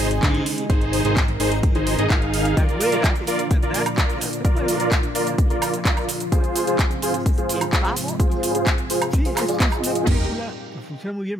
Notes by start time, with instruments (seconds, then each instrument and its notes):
Already playing: analog synth bass G#1, analog synth pad C3 D#3 G#3 D#4 G#4
0.11 closed hi-hat
0.23 analog synth bass G#1, supersaw synth D#4 G#4 C5, kick, clap, closed hi-hat
0.35 closed hi-hat
0.46 open hi-hat
0.58 closed hi-hat
0.70 analog synth bass G#1, supersaw synth D#4 G#4 C5, analog synth pad A#4, kick, closed hi-hat
0.81 closed hi-hat
0.93 open hi-hat
1.05 analog synth bass G#1, supersaw synth D#4 G#4 C5, closed hi-hat
1.17 kick, clap, closed hi-hat
1.28 closed hi-hat
1.40 analog synth bass G#1, supersaw synth D#4 G#4 C5, open hi-hat
1.52 closed hi-hat
1.63 kick, closed hi-hat
1.75 analog synth bass G#1, supersaw synth D#4 G#4 C5, closed hi-hat
1.87 open hi-hat
1.98 analog synth bass G#1, supersaw synth D#4 G#4 D#5, closed hi-hat
2.10 analog synth bass G#1, supersaw synth D#4, kick, clap, closed hi-hat
2.22 closed hi-hat
2.34 open hi-hat
2.45 closed hi-hat
2.57 analog synth pad A#2 D3 F3 D4 F4, supersaw synth F4 A#4 D5, kick, closed hi-hat, shaker
2.69 closed hi-hat, shaker
2.81 open hi-hat, shaker
2.92 supersaw synth F4 A#4 D5, closed hi-hat, shaker
3.04 kick, clap, closed hi-hat, shaker
3.15 closed hi-hat, shaker
3.27 supersaw synth F4 A#4 D5, open hi-hat, shaker
3.39 closed hi-hat, shaker
3.51 kick, closed hi-hat, shaker
3.63 supersaw synth F4 A#4 D5, closed hi-hat, shaker
3.74 open hi-hat, shaker
3.86 closed hi-hat, high woodblock, shaker
3.98 supersaw synth F4 A#4 D5, kick, clap, closed hi-hat, shaker
4.10 closed hi-hat, shaker
4.21 open hi-hat, shaker
4.33 closed hi-hat, shaker
4.45 supersaw synth F4 A#4 D5, kick, closed hi-hat, shaker
4.57 closed hi-hat, shaker
4.68 open hi-hat, shaker
4.80 supersaw synth F4 A#4 D5, closed hi-hat, shaker
4.92 kick, clap, closed hi-hat, shaker
5.03 closed hi-hat, shaker
5.15 supersaw synth F4 A#4 D5, open hi-hat, shaker
5.27 closed hi-hat, shaker
5.38 kick, closed hi-hat, shaker
5.50 supersaw synth F4 A#4 D5, closed hi-hat, shaker
5.62 open hi-hat, high woodblock, shaker
5.74 closed hi-hat, shaker
5.85 supersaw synth F4 A#4 D5, kick, clap, closed hi-hat, shaker
5.97 closed hi-hat, high woodblock, shaker
6.09 open hi-hat, shaker
6.20 closed hi-hat, shaker
6.32 analog synth pad G#2 C3 C4, supersaw synth F4 G#4 C5, kick, closed hi-hat, shaker
6.44 closed hi-hat, shaker
6.56 open hi-hat, shaker
6.67 supersaw synth F4 G#4 C5, closed hi-hat, shaker
6.79 kick, clap, closed hi-hat, shaker
6.91 closed hi-hat, shaker
7.02 supersaw synth F4 G#4 C5, open hi-hat, shaker
7.14 closed hi-hat, shaker
7.26 kick, closed hi-hat, shaker
7.38 supersaw synth F4 G#4 C5, closed hi-hat, shaker
7.49 open hi-hat, shaker
7.61 closed hi-hat, high woodblock, shaker
7.73 supersaw synth F4 G#4 C5, kick, clap, closed hi-hat, shaker
7.85 closed hi-hat, shaker
7.96 open hi-hat, shaker
8.08 closed hi-hat, shaker
8.20 supersaw synth F4 G#4 C5, kick, closed hi-hat, shaker
8.31 closed hi-hat, shaker
8.43 open hi-hat, shaker
8.55 supersaw synth F4 G#4 C5, closed hi-hat, shaker
8.67 kick, clap, closed hi-hat, shaker
8.78 closed hi-hat, shaker
8.90 supersaw synth F4 G#4 C5, open hi-hat, shaker
9.02 closed hi-hat, high woodblock, shaker
9.13 kick, closed hi-hat, shaker
9.25 supersaw synth F4 G#4 C5, open hi-hat, shaker
9.37 clap, open hi-hat, high woodblock, shaker
9.48 supersaw synth F4 G#4 D5, closed hi-hat, shaker
9.60 kick, clap, closed hi-hat, shaker
9.72 closed hi-hat, high woodblock, shaker
9.84 open hi-hat, shaker
9.95 closed hi-hat, shaker
10.07 analog synth bass D#1, analog synth pad A#2 D#3 G3 D#4 G4, supersaw synth D#4 G4 A#4, kick, floor tom, crash